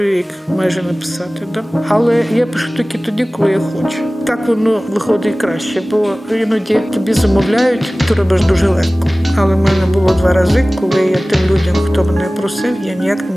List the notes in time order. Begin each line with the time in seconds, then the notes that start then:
0.48 E3 C#4 D#4
1.73 E3 C#4 D#4
3.41 E3 C#4 D#4
3.82 B3 C#4 D#4
5.07 B3 C#4 D#4
6.75 B3 C#4 D#4
7.15 G#3 B3 C#4 E4, kick, open hi-hat
7.39 snare
7.58 open hi-hat
7.81 snare
8.00 E2, snare, open hi-hat
8.39 G#3 B3 E4, kick, open hi-hat
8.83 open hi-hat
9.06 snare
9.25 C#4, open hi-hat
9.66 F#4, snare, open hi-hat
10.07 G#3 B3 E4, kick, open hi-hat
10.48 G#3 C#4 D#4, kick, open hi-hat
10.72 closed hi-hat
10.91 G#4, snare, open hi-hat
11.14 snare
11.33 D#2, snare, open hi-hat
11.56 snare
11.74 G#3 C#4 D#4 G#4, open hi-hat
12.16 D#4
12.58 D#4
13.00 C#4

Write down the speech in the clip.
рік майже написати, да? але я пишу тільки тоді, коли я хочу. Так воно виходить краще, бо іноді тобі замовляють, ти робиш дуже легко. Але в мене було два рази, коли я тим людям, хто мене просив, я ніяк не